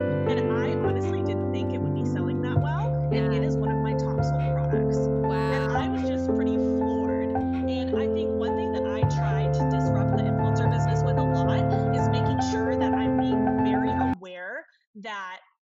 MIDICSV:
0, 0, Header, 1, 2, 480
1, 0, Start_track
1, 0, Tempo, 571973
1, 710, Time_signature, 3, 2, 24, 8
1, 2148, Tempo, 540541
1, 3588, Tempo, 524017
1, 5988, Tempo, 559180
1, 7908, Tempo, 537153
1, 12465, End_track
2, 0, Start_track
2, 0, Title_t, "Grand piano"
2, 0, Program_c, 0, 0
2, 0, Control_c, 0, 64, 127
2, 0, Note_on_c, 0, 43, 52
2, 0, Note_on_c, 0, 60, 35
2, 0, Note_on_c, 0, 62, 36
2, 0, Note_on_c, 0, 65, 43
2, 0, Note_on_c, 0, 71, 79
2, 0, Note_on_c, 0, 72, 76
2, 0, Note_on_c, 0, 74, 96
2, 67, Note_on_c, 0, 50, 34
2, 162, Note_off_c, 0, 62, 0
2, 223, Note_on_c, 0, 69, 74
2, 226, Note_off_c, 0, 71, 0
2, 228, Note_on_c, 0, 59, 40
2, 322, Note_off_c, 0, 50, 0
2, 383, Note_off_c, 0, 65, 0
2, 383, Note_on_c, 0, 65, 34
2, 484, Note_off_c, 0, 59, 0
2, 548, Note_on_c, 0, 59, 35
2, 643, Note_off_c, 0, 65, 0
2, 679, Note_off_c, 0, 43, 0
2, 708, Note_on_c, 0, 67, 62
2, 709, Note_off_c, 0, 69, 0
2, 710, Note_on_c, 0, 43, 45
2, 727, Control_c, 0, 64, 0
2, 733, Note_off_c, 0, 60, 0
2, 734, Note_off_c, 0, 72, 0
2, 734, Note_off_c, 0, 74, 0
2, 808, Note_off_c, 0, 59, 0
2, 848, Control_c, 0, 64, 127
2, 874, Note_on_c, 0, 65, 34
2, 1042, Note_on_c, 0, 62, 30
2, 1130, Note_off_c, 0, 65, 0
2, 1201, Note_on_c, 0, 60, 26
2, 1293, Note_off_c, 0, 62, 0
2, 1356, Note_off_c, 0, 60, 0
2, 1356, Note_on_c, 0, 62, 30
2, 1522, Note_on_c, 0, 50, 28
2, 1609, Note_off_c, 0, 62, 0
2, 1670, Note_off_c, 0, 67, 0
2, 1682, Note_on_c, 0, 59, 30
2, 1772, Note_off_c, 0, 50, 0
2, 1840, Note_on_c, 0, 65, 32
2, 1934, Note_off_c, 0, 59, 0
2, 1999, Note_on_c, 0, 59, 31
2, 2091, Note_off_c, 0, 65, 0
2, 2114, Note_off_c, 0, 43, 0
2, 2145, Note_on_c, 0, 77, 37
2, 2150, Note_on_c, 0, 38, 44
2, 2151, Note_off_c, 0, 59, 0
2, 2165, Control_c, 0, 64, 0
2, 2320, Control_c, 0, 64, 127
2, 2400, Note_on_c, 0, 72, 31
2, 2533, Note_off_c, 0, 77, 0
2, 2617, Note_off_c, 0, 38, 0
2, 2636, Note_on_c, 0, 57, 31
2, 2638, Note_on_c, 0, 69, 39
2, 2642, Note_on_c, 0, 60, 31
2, 2781, Note_off_c, 0, 72, 0
2, 2882, Note_on_c, 0, 72, 33
2, 3018, Note_off_c, 0, 69, 0
2, 3129, Note_on_c, 0, 81, 38
2, 3259, Note_off_c, 0, 72, 0
2, 3353, Note_on_c, 0, 72, 39
2, 3501, Note_off_c, 0, 81, 0
2, 3554, Note_off_c, 0, 57, 0
2, 3557, Note_off_c, 0, 60, 0
2, 3587, Note_on_c, 0, 38, 46
2, 3588, Note_on_c, 0, 77, 42
2, 3602, Control_c, 0, 64, 0
2, 3734, Note_off_c, 0, 72, 0
2, 3758, Control_c, 0, 64, 127
2, 3852, Note_on_c, 0, 72, 37
2, 3971, Note_off_c, 0, 77, 0
2, 4051, Note_off_c, 0, 38, 0
2, 4081, Note_on_c, 0, 69, 45
2, 4087, Note_on_c, 0, 57, 40
2, 4087, Note_on_c, 0, 60, 35
2, 4220, Note_off_c, 0, 72, 0
2, 4304, Note_on_c, 0, 72, 42
2, 4453, Note_off_c, 0, 69, 0
2, 4555, Note_on_c, 0, 81, 47
2, 4684, Note_off_c, 0, 72, 0
2, 4786, Note_on_c, 0, 72, 46
2, 4930, Note_off_c, 0, 81, 0
2, 4992, Note_off_c, 0, 57, 0
2, 4992, Note_off_c, 0, 60, 0
2, 5021, Note_off_c, 0, 72, 0
2, 5026, Note_on_c, 0, 41, 55
2, 5026, Note_on_c, 0, 79, 50
2, 5036, Control_c, 0, 64, 0
2, 5183, Control_c, 0, 64, 127
2, 5283, Note_on_c, 0, 72, 43
2, 5405, Note_off_c, 0, 79, 0
2, 5487, Note_off_c, 0, 41, 0
2, 5514, Note_on_c, 0, 69, 46
2, 5516, Note_on_c, 0, 60, 42
2, 5521, Note_on_c, 0, 57, 39
2, 5655, Note_off_c, 0, 72, 0
2, 5761, Note_on_c, 0, 72, 42
2, 5896, Note_off_c, 0, 69, 0
2, 5996, Note_on_c, 0, 81, 46
2, 6136, Note_off_c, 0, 72, 0
2, 6219, Note_on_c, 0, 72, 44
2, 6368, Note_off_c, 0, 81, 0
2, 6433, Note_off_c, 0, 60, 0
2, 6436, Note_off_c, 0, 57, 0
2, 6461, Note_on_c, 0, 79, 41
2, 6462, Note_on_c, 0, 41, 45
2, 6477, Control_c, 0, 64, 0
2, 6598, Control_c, 0, 64, 127
2, 6603, Note_off_c, 0, 72, 0
2, 6696, Note_on_c, 0, 72, 36
2, 6846, Note_off_c, 0, 79, 0
2, 6930, Note_off_c, 0, 41, 0
2, 6954, Note_on_c, 0, 57, 35
2, 6958, Note_on_c, 0, 69, 39
2, 6962, Note_on_c, 0, 60, 33
2, 7087, Note_off_c, 0, 72, 0
2, 7202, Note_on_c, 0, 72, 38
2, 7340, Note_off_c, 0, 69, 0
2, 7428, Note_on_c, 0, 81, 44
2, 7581, Note_off_c, 0, 72, 0
2, 7662, Note_on_c, 0, 72, 39
2, 7812, Note_off_c, 0, 81, 0
2, 7877, Note_off_c, 0, 57, 0
2, 7881, Note_off_c, 0, 60, 0
2, 7897, Note_on_c, 0, 38, 58
2, 7897, Note_on_c, 0, 81, 49
2, 7902, Note_off_c, 0, 72, 0
2, 7924, Control_c, 0, 64, 0
2, 8029, Note_on_c, 0, 77, 43
2, 8054, Control_c, 0, 64, 127
2, 8095, Note_off_c, 0, 81, 0
2, 8151, Note_on_c, 0, 69, 42
2, 8221, Note_off_c, 0, 77, 0
2, 8269, Note_on_c, 0, 72, 43
2, 8343, Note_off_c, 0, 69, 0
2, 8407, Note_on_c, 0, 81, 48
2, 8412, Note_on_c, 0, 60, 45
2, 8463, Note_off_c, 0, 72, 0
2, 8518, Note_on_c, 0, 77, 47
2, 8593, Note_off_c, 0, 81, 0
2, 8632, Note_on_c, 0, 72, 42
2, 8639, Note_on_c, 0, 45, 39
2, 8709, Note_off_c, 0, 77, 0
2, 8754, Note_on_c, 0, 77, 43
2, 8790, Note_off_c, 0, 60, 0
2, 8827, Note_off_c, 0, 72, 0
2, 8882, Note_on_c, 0, 79, 40
2, 8889, Note_on_c, 0, 57, 42
2, 8947, Note_off_c, 0, 77, 0
2, 8999, Note_off_c, 0, 79, 0
2, 9000, Note_on_c, 0, 77, 43
2, 9023, Note_off_c, 0, 45, 0
2, 9112, Note_on_c, 0, 45, 42
2, 9113, Note_on_c, 0, 81, 49
2, 9188, Note_off_c, 0, 77, 0
2, 9236, Note_on_c, 0, 77, 46
2, 9264, Note_off_c, 0, 57, 0
2, 9304, Note_off_c, 0, 81, 0
2, 9312, Note_off_c, 0, 38, 0
2, 9346, Note_on_c, 0, 81, 53
2, 9356, Note_on_c, 0, 38, 54
2, 9368, Control_c, 0, 64, 0
2, 9424, Note_off_c, 0, 77, 0
2, 9465, Note_on_c, 0, 77, 47
2, 9492, Note_off_c, 0, 45, 0
2, 9517, Control_c, 0, 64, 127
2, 9538, Note_off_c, 0, 81, 0
2, 9578, Note_on_c, 0, 69, 45
2, 9657, Note_off_c, 0, 77, 0
2, 9694, Note_on_c, 0, 72, 44
2, 9774, Note_off_c, 0, 69, 0
2, 9815, Note_on_c, 0, 60, 48
2, 9816, Note_on_c, 0, 81, 52
2, 9892, Note_off_c, 0, 72, 0
2, 9944, Note_on_c, 0, 77, 47
2, 10014, Note_off_c, 0, 81, 0
2, 10059, Note_on_c, 0, 45, 42
2, 10061, Note_on_c, 0, 72, 45
2, 10138, Note_off_c, 0, 77, 0
2, 10181, Note_on_c, 0, 77, 49
2, 10206, Note_off_c, 0, 60, 0
2, 10257, Note_off_c, 0, 72, 0
2, 10307, Note_on_c, 0, 57, 48
2, 10309, Note_on_c, 0, 79, 44
2, 10378, Note_off_c, 0, 77, 0
2, 10430, Note_off_c, 0, 79, 0
2, 10438, Note_on_c, 0, 77, 52
2, 10449, Note_off_c, 0, 45, 0
2, 10540, Note_on_c, 0, 45, 48
2, 10541, Note_on_c, 0, 81, 55
2, 10626, Note_off_c, 0, 77, 0
2, 10663, Note_on_c, 0, 77, 51
2, 10693, Note_off_c, 0, 57, 0
2, 10738, Note_off_c, 0, 81, 0
2, 10756, Note_off_c, 0, 38, 0
2, 10770, Note_on_c, 0, 81, 56
2, 10772, Note_on_c, 0, 41, 62
2, 10785, Note_off_c, 0, 45, 0
2, 10786, Note_off_c, 0, 77, 0
2, 10804, Control_c, 0, 64, 0
2, 10905, Note_on_c, 0, 79, 51
2, 10959, Control_c, 0, 64, 127
2, 10971, Note_off_c, 0, 81, 0
2, 11025, Note_on_c, 0, 69, 50
2, 11098, Note_off_c, 0, 79, 0
2, 11149, Note_on_c, 0, 72, 49
2, 11218, Note_off_c, 0, 69, 0
2, 11277, Note_on_c, 0, 60, 53
2, 11281, Note_on_c, 0, 81, 56
2, 11340, Note_off_c, 0, 72, 0
2, 11388, Note_on_c, 0, 79, 52
2, 11466, Note_off_c, 0, 81, 0
2, 11494, Note_on_c, 0, 72, 50
2, 11497, Note_on_c, 0, 48, 45
2, 11578, Note_off_c, 0, 79, 0
2, 11615, Note_on_c, 0, 79, 52
2, 11654, Note_off_c, 0, 60, 0
2, 11691, Note_off_c, 0, 72, 0
2, 11731, Note_on_c, 0, 81, 50
2, 11734, Note_on_c, 0, 57, 57
2, 11812, Note_off_c, 0, 79, 0
2, 11858, Note_off_c, 0, 81, 0
2, 11868, Note_on_c, 0, 79, 52
2, 11885, Note_off_c, 0, 48, 0
2, 11969, Note_on_c, 0, 48, 53
2, 11970, Note_on_c, 0, 81, 59
2, 12060, Note_off_c, 0, 79, 0
2, 12107, Note_on_c, 0, 79, 52
2, 12126, Note_off_c, 0, 57, 0
2, 12172, Note_off_c, 0, 81, 0
2, 12183, Note_off_c, 0, 41, 0
2, 12227, Note_on_c, 0, 41, 74
2, 12227, Note_on_c, 0, 81, 64
2, 12242, Control_c, 0, 64, 0
2, 12300, Note_off_c, 0, 79, 0
2, 12348, Note_on_c, 0, 79, 60
2, 12363, Note_off_c, 0, 48, 0
2, 12379, Control_c, 0, 64, 127
2, 12418, Note_off_c, 0, 81, 0
2, 12465, Note_off_c, 0, 41, 0
2, 12465, Note_off_c, 0, 79, 0
2, 12465, End_track
0, 0, End_of_file